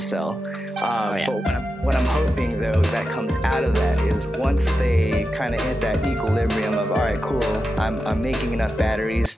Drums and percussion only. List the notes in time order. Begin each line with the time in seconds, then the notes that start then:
0.09 closed hi-hat
0.22 closed hi-hat
0.45 closed hi-hat
0.55 closed hi-hat
0.67 closed hi-hat
0.90 closed hi-hat
1.00 closed hi-hat
1.13 closed hi-hat
1.46 kick, cross-stick, closed hi-hat
1.59 closed hi-hat
1.92 cross-stick, snare, closed hi-hat
1.98 snare
2.05 snare, closed hi-hat
2.10 snare
2.15 struck metal
2.28 kick, cross-stick, closed hi-hat
2.38 kick, closed hi-hat
2.51 closed hi-hat
2.74 cross-stick, closed hi-hat
2.84 snare, closed hi-hat
2.97 closed hi-hat, struck metal
3.07 cross-stick
3.29 kick, closed hi-hat
3.42 closed hi-hat
3.52 cross-stick
3.75 snare, closed hi-hat
3.88 cross-stick, closed hi-hat
3.90 cross-stick
3.92 cross-stick
3.94 cross-stick
3.96 cross-stick, struck metal
4.11 kick, closed hi-hat
4.21 closed hi-hat
4.34 cross-stick, closed hi-hat
4.44 kick
4.57 closed hi-hat
4.67 cross-stick, snare, closed hi-hat
4.80 closed hi-hat
5.13 kick, cross-stick, closed hi-hat
5.26 closed hi-hat
5.48 cross-stick
5.59 snare, closed hi-hat
5.71 closed hi-hat
5.81 struck metal
5.94 kick, cross-stick, closed hi-hat
6.04 kick, closed hi-hat
6.17 closed hi-hat
6.27 cross-stick
6.40 closed hi-hat
6.45 closed hi-hat
6.50 snare, closed hi-hat
6.57 closed hi-hat
6.63 closed hi-hat, struck metal
6.73 cross-stick
6.96 kick, closed hi-hat
7.09 cross-stick, closed hi-hat
7.15 cross-stick
7.23 cross-stick
7.42 snare, closed hi-hat
7.55 cross-stick, closed hi-hat
7.65 struck metal
7.77 kick, closed hi-hat
7.88 cross-stick, closed hi-hat
7.91 cross-stick
7.94 cross-stick
7.97 cross-stick
8.00 cross-stick, closed hi-hat
8.03 cross-stick
8.05 cross-stick
8.08 kick, cross-stick
8.23 closed hi-hat
8.33 cross-stick, snare, closed hi-hat
8.69 cross-stick, closed hi-hat
8.79 kick, cross-stick, closed hi-hat
8.92 closed hi-hat